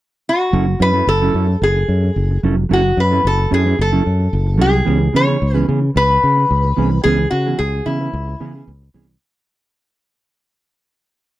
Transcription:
0.29 F#4
0.53 F#1 F#3 C#4 E4 A4
0.67 muted clean electric guitar stroke
0.79 F#2 F#3 C#4 E4 B4
0.93 F#3 C#4 E4 A4
1.07 F#1 A4, muted clean electric guitar stroke
1.21 F#3 C#4 E4 A4
1.34 F#2 F#3 C#4 E4 A4
1.49 muted clean electric guitar stroke
1.62 F#1 G#4, muted clean electric guitar stroke
1.76 muted clean electric guitar stroke
1.88 F#2
2.03 muted clean electric guitar stroke
2.16 F#1, muted clean electric guitar stroke
2.31 muted clean electric guitar stroke
2.43 F1 F#3 C#4 E4 A4
2.57 muted clean electric guitar stroke
2.69 F#1 F#3 C#4 E4 A4
2.73 F#4
2.84 muted clean electric guitar stroke
2.96 F#2 B4, muted clean electric guitar stroke
3.11 F#3 C#4 E4 A4
3.23 F#1 A4, muted clean electric guitar stroke
3.38 muted clean electric guitar stroke
3.50 F#2 F#3 C#4 E4 G#4 A4
3.66 F#3 C#4 E4 B4
3.78 F#1 A4, muted clean electric guitar stroke
3.92 F#3 C#4 E4 A4
4.05 F#2, muted clean electric guitar stroke
4.19 muted clean electric guitar stroke
4.33 F#1
4.46 muted clean electric guitar stroke
4.58 C2 F#3 C#4 E4 G#4 A4
4.73 muted clean electric guitar stroke
4.85 C#2 E3 B3 C#4 G#4
5.01 muted clean electric guitar stroke
5.13 C#3 E3 B3 C#4 B4 C#5
5.27 E3 B3 C#4 G#4
5.40 C#2, muted clean electric guitar stroke
5.54 E3 B3 C#4 G#4
5.67 C#3 E3 B3 C#4 G#4
5.82 muted clean electric guitar stroke
5.95 C#2 B4, muted clean electric guitar stroke
6.09 muted clean electric guitar stroke
6.24 C#3
6.36 muted clean electric guitar stroke
6.49 C#2, muted clean electric guitar stroke
6.65 muted clean electric guitar stroke
6.76 C2 E3 B3 C#4 G#4
6.92 muted clean electric guitar stroke
7.04 C#2 E3 B3 C#4 G#4
7.20 muted clean electric guitar stroke
7.31 C#3 F#4, muted clean electric guitar stroke
7.46 E3 B3 C#4 G#4
7.59 C#2 G#4, muted clean electric guitar stroke
7.74 muted clean electric guitar stroke
7.85 C#3 E3 B3 C#4 E4 G#4
8.00 E3 B3 C#4 B4
8.13 C#2, muted clean electric guitar stroke
8.28 muted clean electric guitar stroke
8.40 C#3 E3 B3 C#4 G#4
8.55 E3 B3 C#4 G#4
8.67 C#2
8.82 muted clean electric guitar stroke
8.94 C2 E3 B3 C#4 G#4

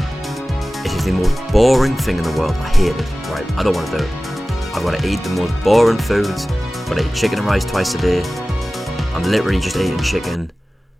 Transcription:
Already playing: C#3 E3 C#4 D#4 F#4 G#4 C#5 G#5 D#6
0.12 C#4, closed hi-hat, high conga
0.24 C#3 C#4 D#4 E4 G#4, open hi-hat, cabasa
0.37 C#3, closed hi-hat, cabasa
0.49 C#2 C#3 E4 G#4 C#6, kick, closed hi-hat, cabasa
0.61 C#3, open hi-hat
0.74 C#3 G#3 C#4 D#4 E4 G#4, open hi-hat, cabasa
0.86 C#3 E4 G#4, snare, closed hi-hat, high conga, cabasa
0.99 C#2 E3, kick, snare, closed hi-hat, cabasa
1.11 C#4 D#4 F#4, closed hi-hat
1.24 C#3 C#4 D#4 E4 G#4, open hi-hat, cabasa
1.37 C#3 C#4 E4, closed hi-hat, cabasa
1.49 C#2 C#3, kick, closed hi-hat, cabasa
1.61 C#3 D#4 F#4, closed hi-hat
1.74 C#3 E3 G#3 C#4 D#4 G#4, open hi-hat, high conga, cabasa
1.86 C#3, closed hi-hat, cabasa
1.99 C#2 E3, kick, snare, closed hi-hat, cabasa
2.11 C#4, snare, closed hi-hat
2.24 C#3 A#3 C#4 F#4 A#4, open hi-hat, cabasa
2.36 C#3, closed hi-hat, high conga, cabasa
2.49 C#2 F#3 A#3 F#4 A#4 F#5, kick, closed hi-hat, cabasa
2.61 F#3, closed hi-hat
2.74 C#3 A#3 C#4 F#4 A#4, open hi-hat, cabasa
2.86 C#3 F#3 A#3 F#4, snare, closed hi-hat, high conga, cabasa
2.99 C#2 A#3, kick, snare, closed hi-hat, cabasa
3.11 C#4 E4 F#4, closed hi-hat
3.24 C#3 F#3 A#3 C#4 F#4 A#4, open hi-hat, cabasa
3.36 F#2 C#3 F#3 D#4, closed hi-hat, cabasa
3.49 C#2 F#3, kick, closed hi-hat, cabasa
3.61 F#3 C#4 E4, closed hi-hat
3.74 C#3 A#3 C#4 F#4 A#4, open hi-hat, cabasa
3.86 C#3 F#3, closed hi-hat, cabasa
3.99 C#2 A#3, kick, snare, closed hi-hat, cabasa
4.11 F#4, closed hi-hat, high conga
4.24 C#3 F#3 A#3 C#4 F#4 A#4, open hi-hat, cabasa
4.36 F#2 C#3, closed hi-hat, cabasa
4.49 C#2 F#3 F#4 A#4 D#6, kick, closed hi-hat, cabasa
4.61 F#3, open hi-hat
4.74 C#3 A#3 C#4 F#4 A#4, open hi-hat, cabasa
4.86 C#3 F#3 F#4 A#4, snare, closed hi-hat, high conga, cabasa
4.99 C#2 A#3, kick, snare, closed hi-hat, cabasa
5.11 A#3 F#4, closed hi-hat
5.24 C#3 F#3 A#3 C#4 F#4 A#4, open hi-hat, cabasa
5.36 F#2 C#3 F#3 D#4, closed hi-hat, cabasa
5.49 C#2 F#3, kick, closed hi-hat, cabasa
5.61 F#3 D#4, closed hi-hat
5.74 C#3 A#3 C#4 F#4 A#4, open hi-hat, high conga, cabasa
5.87 C#3 F#3, closed hi-hat, cabasa
5.99 C#2 A#3, kick, snare, closed hi-hat, cabasa
6.12 F#4, snare, closed hi-hat
6.24 B2 C#3 F#3 B3 C#4 D#4 F#4, open hi-hat, cabasa
6.37 F#2 C#3, closed hi-hat, high conga, cabasa
6.49 B1 B2 B3 D#4 B4 D#5 F#5 C#6, kick, closed hi-hat, cabasa
6.62 B2, closed hi-hat
6.74 B2 F#3 B3 C#4 D#4 F#4, open hi-hat, cabasa
6.87 B2 D#4 B4, snare, closed hi-hat, high conga, cabasa
6.99 B1 D#3, kick, snare, closed hi-hat, cabasa
7.12 B3 F#4 A#4, closed hi-hat
7.24 B2 B3 C#4 D#4 F#4, open hi-hat, cabasa
7.37 B2 B3 G#4, closed hi-hat, cabasa
7.49 B1 B2, kick, closed hi-hat, cabasa
7.61 B2 F#4 A#4, closed hi-hat
7.74 B2 F#3 B3 C#4 D#4 F#4, open hi-hat, cabasa
7.86 B2, closed hi-hat, cabasa
7.99 B1 D#3, kick, snare, closed hi-hat, cabasa
8.11 B3, closed hi-hat, high conga
8.24 B2 B3 C#4 D#4 F#4, open hi-hat, cabasa
8.36 B2, closed hi-hat, cabasa
8.49 B1 B2 A#4 C#5, kick, closed hi-hat, cabasa
8.61 B2, open hi-hat
8.74 B2 F#3 B3 C#4 D#4 F#4, open hi-hat, cabasa
8.86 B2 A#4 C#5, snare, closed hi-hat, high conga, cabasa
8.99 B1 D#3, kick, snare, closed hi-hat, cabasa
9.11 B3 D#4 B4, closed hi-hat
9.24 B2 B3 C#4 D#4 F#4, open hi-hat, cabasa
9.36 B2 F#4 A#4, closed hi-hat, cabasa
9.49 B1 B2, kick, closed hi-hat, cabasa
9.61 B2 D#4 B4, closed hi-hat
9.74 B2 F#3 B3 C#4 D#4 F#4, open hi-hat, high conga, cabasa
9.86 B2, closed hi-hat, cabasa
9.99 B1 D#3, kick, snare, closed hi-hat, cabasa
10.11 B3, snare, closed hi-hat
10.24 G#2 B2 G#3 B3 D#4 G#4, open hi-hat, cabasa

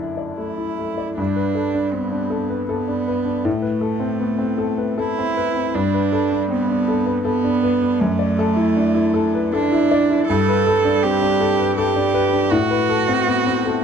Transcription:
Already playing: F#2 A3 D4 E4 D5 A5 B5
0.00 D3 E5
0.17 D5
0.38 A3 E4
0.58 E4
0.79 A3
0.98 D5
1.17 G2 D4
1.36 B4
1.55 A4
1.74 D4
1.93 B3 C4
2.11 D4
2.30 A4
2.50 B4
2.69 B3 A4
2.88 D4
3.08 B4
3.25 D4
3.45 A2 A3
3.62 B4
3.81 A4
4.00 C4
4.20 B3
4.39 C4
4.58 A4
4.78 B4
4.98 E4 A4
5.19 C4
5.37 B4
5.56 C4
5.75 G2 D4
5.94 B4
6.13 A4
6.32 D4
6.51 B3 C4
6.69 D4
6.88 A4
7.06 B4
7.25 B3 A4
7.44 D4
7.63 B4
7.82 D4
8.00 F#2 A3
8.19 D5
8.39 A4
8.56 E4
8.76 D4
8.94 E4
9.14 A4
9.35 B4
9.52 D4 A4
9.72 E4
9.91 D5
10.10 E4
10.28 G2 A4
10.49 B4
10.67 A4
10.85 D4
11.03 C4 G4
11.22 D4
11.40 A4
11.59 B4
11.78 G4 A4
11.96 D4
12.14 B4
12.33 D4
12.51 A2 F#4
12.70 B4
12.89 A4
13.08 C4
13.27 B3
13.47 C4
13.65 A4

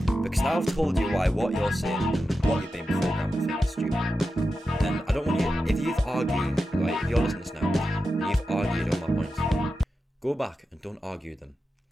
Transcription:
0.07 F#1 G#3 A#3 E4, kick, closed hi-hat
0.37 F#3 E4 G#4 A#4, kick, closed hi-hat
0.53 G#3 A#3 E4
0.67 F#3, muted fingered electric bass stroke, snare, clap, closed hi-hat
0.82 F#2, muted clean electric guitar stroke
0.96 G#3 A#3 E4 G#4 A#4, kick, closed hi-hat
1.12 F#1 A#3 E4, muted clean electric guitar stroke
1.26 A#1, muted clean electric guitar stroke, kick, closed hi-hat
1.41 G#3 A#3 E4, muted clean electric guitar stroke
1.53 F#1 E4 G#4 A#4, closed hi-hat
1.70 E1 F#3, muted clean electric guitar stroke, closed hi-hat
1.83 F#3 D#4 G4 A4, snare
1.95 E4 G#4 A#4
2.00 E1 G#3 A#3 E4, snare
2.13 F#1 A#3 E4, muted clean electric guitar stroke, snare
2.29 E1, muted clean electric guitar stroke, snare
2.43 F#1 E3 G#3 A#3 D#4 E4 A#4 D#5 G#5, kick, crash
2.59 muted clean electric guitar stroke
2.73 muted clean electric guitar stroke, muted fingered electric bass stroke, closed hi-hat
2.88 F#2 E3 G#3 A#3 D#4 E4
3.02 G#1 E3 A#3 E4, snare, clap, closed hi-hat
3.32 E3 G#3 A#3 D#4, muted clean electric guitar stroke, closed hi-hat
3.48 E3 A#3 D#4
3.62 muted clean electric guitar stroke, kick, closed hi-hat
3.77 E3 G#3 A#3 D#4, muted clean electric guitar stroke
3.91 A#1 E3 A#3 D#4, closed hi-hat
4.08 muted clean electric guitar stroke
4.21 muted clean electric guitar stroke, snare, clap, closed hi-hat
4.36 G#1 E3 G#3 A#3 D#4, muted clean electric guitar stroke, closed hi-hat
4.51 open hi-hat
4.66 E1 E3 A#3 D#4
4.80 F#1 E3 G#3 A#3 D#4, kick, closed hi-hat
4.85 D#4
4.99 muted clean electric guitar stroke
5.09 muted fingered electric bass stroke, muted clean electric guitar stroke, kick, closed hi-hat
5.26 F#2 E3 G#3 A#3 D#4 E4
5.30 E3
5.39 E2 E3 A#3 E4, snare, clap, closed hi-hat
5.69 E3 G#3 A#3 D#4, muted clean electric guitar stroke, kick, closed hi-hat
5.85 E3 A#3 D#4 E4
5.98 muted clean electric guitar stroke, kick, closed hi-hat
6.13 E3 G#3 A#3 D#4, muted clean electric guitar stroke
6.28 C#2 E3 A#3 D#4, closed hi-hat
6.44 muted clean electric guitar stroke, closed hi-hat
6.58 muted clean electric guitar stroke, snare, clap, closed hi-hat
6.73 F#2 E3 G#3 A#3 D#4, muted clean electric guitar stroke
6.87 E3 A#3 D#4, open hi-hat
7.02 E1, muted clean electric guitar stroke
7.16 F#1 E3 G#3 A#3 D#4, kick, closed hi-hat
7.32 muted clean electric guitar stroke
7.45 muted fingered electric bass stroke, muted clean electric guitar stroke, closed hi-hat
7.61 F#2 E3 G#3 A#3 D#4 E4
7.74 G#1 E3 A#3 E4, snare, clap, closed hi-hat
8.05 E3 G#3 A#3 D#4, muted clean electric guitar stroke, closed hi-hat
8.21 E3 A#3 D#4
8.34 muted clean electric guitar stroke, kick, closed hi-hat
8.49 E3 G#3 A#3 D#4, muted clean electric guitar stroke
8.63 A#1 E3 A#3 D#4, closed hi-hat
8.79 muted clean electric guitar stroke, closed hi-hat
8.93 muted clean electric guitar stroke, snare, clap, closed hi-hat
9.08 G#1 E3 G#3 A#3 D#4, muted clean electric guitar stroke
9.23 open hi-hat
9.38 E1 E3 A#3 D#4
9.51 F#1 E3 G#3 A#3 D#4, kick, closed hi-hat
9.68 muted clean electric guitar stroke
9.80 closed hi-hat

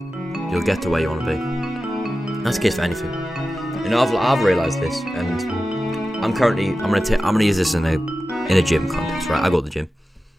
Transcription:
Already playing: C#3
0.13 C#3 F#3 E4
0.35 E3 G#3 C#4
0.42 A3
0.49 G#3
0.56 B3
0.77 C#4
0.88 B2
0.99 F#4
1.18 B2 B3 E4
1.41 C#3 E4
1.63 C#4
1.83 A3 B3 E4
2.04 C#3 G#3 C#4
2.27 C#3 E4
2.47 F#3 G#3 G#4
2.71 G#4
2.90 E3 F#4
3.03 C#3
3.13 E4
3.36 C#3 C#4
3.57 C#3 D#4
3.77 E4
4.00 C#4 F#4
4.19 C#3 C#4 D#4
4.42 C#3 E4
4.62 C#3 C#4
4.86 B3
5.06 B3 C#4
5.18 F#2
5.29 F#4
5.50 F#2 A3 E4
5.71 C#3 E4
5.93 C#4
6.14 F#3 E4
6.35 C#3 A3 C#4
6.58 C#3 E4
6.79 A3 F#4
7.01 F#4
7.22 E4
7.32 D#3
7.43 D#4
7.65 D#3 C#4
7.86 C#3 D#4
8.08 E4
8.29 B3 D#4 F#4
8.46 D#4
8.50 C#3 C#4
8.72 C#3 E4
8.93 E3 C#4 D#4
9.15 B3
9.36 C#4
9.47 B2

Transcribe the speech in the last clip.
you'll get to where you want to be. That's the case for anything. And I've I've realized this, and I'm currently I'm gonna I'm gonna use this in a in a gym context, right? I go to the gym